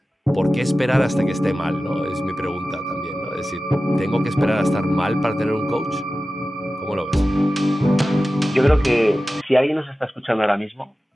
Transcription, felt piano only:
0, 0, Header, 1, 2, 480
1, 0, Start_track
1, 0, Tempo, 857143
1, 153, Time_signature, 4, 2, 24, 8
1, 5274, End_track
2, 0, Start_track
2, 0, Title_t, "Felt piano"
2, 0, Program_c, 0, 0
2, 147, Note_on_c, 0, 50, 70
2, 154, Note_on_c, 0, 54, 62
2, 158, Note_on_c, 0, 57, 60
2, 162, Note_on_c, 0, 61, 75
2, 274, Control_c, 0, 64, 127
2, 498, Note_off_c, 0, 50, 0
2, 502, Note_off_c, 0, 54, 0
2, 504, Note_off_c, 0, 57, 0
2, 506, Note_off_c, 0, 61, 0
2, 527, Note_on_c, 0, 50, 77
2, 535, Note_on_c, 0, 54, 70
2, 544, Note_on_c, 0, 57, 68
2, 554, Note_on_c, 0, 61, 90
2, 2045, Note_off_c, 0, 50, 0
2, 2049, Note_off_c, 0, 54, 0
2, 2054, Note_off_c, 0, 57, 0
2, 2059, Note_off_c, 0, 61, 0
2, 2075, Note_on_c, 0, 50, 64
2, 2078, Note_on_c, 0, 54, 65
2, 2084, Note_on_c, 0, 57, 62
2, 2088, Note_on_c, 0, 61, 79
2, 2423, Note_off_c, 0, 50, 0
2, 2424, Note_off_c, 0, 54, 0
2, 2427, Note_off_c, 0, 57, 0
2, 2429, Note_off_c, 0, 61, 0
2, 2448, Note_on_c, 0, 50, 82
2, 2457, Note_on_c, 0, 54, 77
2, 2466, Note_on_c, 0, 57, 74
2, 2475, Note_on_c, 0, 61, 90
2, 3966, Note_off_c, 0, 50, 0
2, 3970, Note_off_c, 0, 54, 0
2, 3975, Note_off_c, 0, 57, 0
2, 3979, Note_off_c, 0, 61, 0
2, 3992, Note_on_c, 0, 50, 70
2, 3994, Note_on_c, 0, 55, 67
2, 4000, Control_c, 0, 64, 0
2, 4002, Note_on_c, 0, 59, 70
2, 4003, Note_on_c, 0, 62, 84
2, 4093, Control_c, 0, 64, 127
2, 4341, Note_off_c, 0, 50, 0
2, 4342, Note_off_c, 0, 55, 0
2, 4346, Note_off_c, 0, 59, 0
2, 4347, Note_off_c, 0, 62, 0
2, 4370, Note_on_c, 0, 50, 84
2, 4379, Note_on_c, 0, 55, 81
2, 4387, Note_on_c, 0, 59, 76
2, 4397, Note_on_c, 0, 62, 91
2, 5274, Note_off_c, 0, 50, 0
2, 5274, Note_off_c, 0, 55, 0
2, 5274, Note_off_c, 0, 59, 0
2, 5274, Note_off_c, 0, 62, 0
2, 5274, End_track
0, 0, End_of_file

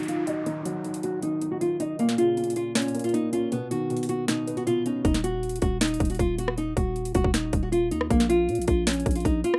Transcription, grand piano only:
0, 0, Header, 1, 2, 480
1, 0, Start_track
1, 0, Key_signature, -6, "minor"
1, 0, Tempo, 382166
1, 580, Time_signature, 4, 2, 24, 8
1, 12036, End_track
2, 0, Start_track
2, 0, Title_t, "Grand piano"
2, 0, Program_c, 0, 0
2, 0, Control_c, 0, 64, 127
2, 0, Note_on_c, 0, 51, 89
2, 0, Note_on_c, 0, 54, 84
2, 0, Note_on_c, 0, 63, 87
2, 100, Note_off_c, 0, 51, 0
2, 100, Note_on_c, 0, 51, 74
2, 341, Note_on_c, 0, 75, 89
2, 563, Note_off_c, 0, 51, 0
2, 582, Note_on_c, 0, 51, 92
2, 821, Note_off_c, 0, 54, 0
2, 821, Note_on_c, 0, 54, 76
2, 1043, Note_off_c, 0, 51, 0
2, 1061, Note_off_c, 0, 63, 0
2, 1062, Note_on_c, 0, 51, 77
2, 1522, Note_off_c, 0, 51, 0
2, 1540, Note_off_c, 0, 75, 0
2, 1540, Note_on_c, 0, 51, 85
2, 1779, Note_on_c, 0, 63, 81
2, 2003, Note_off_c, 0, 51, 0
2, 2020, Note_off_c, 0, 54, 0
2, 2022, Note_on_c, 0, 51, 85
2, 2259, Note_on_c, 0, 75, 82
2, 2499, Note_off_c, 0, 75, 0
2, 2500, Note_off_c, 0, 63, 0
2, 2501, Note_off_c, 0, 51, 0
2, 2503, Note_on_c, 0, 46, 86
2, 2514, Control_c, 0, 64, 0
2, 2712, Control_c, 0, 64, 127
2, 2739, Note_on_c, 0, 49, 77
2, 2961, Note_off_c, 0, 46, 0
2, 2980, Note_on_c, 0, 46, 82
2, 3443, Note_off_c, 0, 46, 0
2, 3462, Note_on_c, 0, 46, 87
2, 3701, Note_on_c, 0, 58, 86
2, 3921, Note_off_c, 0, 46, 0
2, 3940, Note_off_c, 0, 49, 0
2, 3940, Note_on_c, 0, 46, 78
2, 4181, Note_on_c, 0, 61, 85
2, 4420, Note_off_c, 0, 46, 0
2, 4420, Note_off_c, 0, 58, 0
2, 4420, Note_off_c, 0, 61, 0
2, 4420, Note_on_c, 0, 47, 92
2, 4436, Control_c, 0, 64, 0
2, 4661, Note_on_c, 0, 51, 85
2, 4666, Control_c, 0, 64, 127
2, 4880, Note_off_c, 0, 47, 0
2, 4899, Note_on_c, 0, 47, 82
2, 5360, Note_off_c, 0, 47, 0
2, 5379, Note_on_c, 0, 47, 88
2, 5620, Note_on_c, 0, 59, 86
2, 5843, Note_off_c, 0, 47, 0
2, 5860, Note_off_c, 0, 51, 0
2, 5861, Note_on_c, 0, 47, 75
2, 6100, Note_on_c, 0, 61, 90
2, 6340, Note_off_c, 0, 59, 0
2, 6340, Note_off_c, 0, 61, 0
2, 6341, Note_off_c, 0, 47, 0
2, 6354, Control_c, 0, 64, 0
2, 6589, Control_c, 0, 64, 127
2, 10197, Control_c, 0, 64, 0
2, 12036, End_track
0, 0, End_of_file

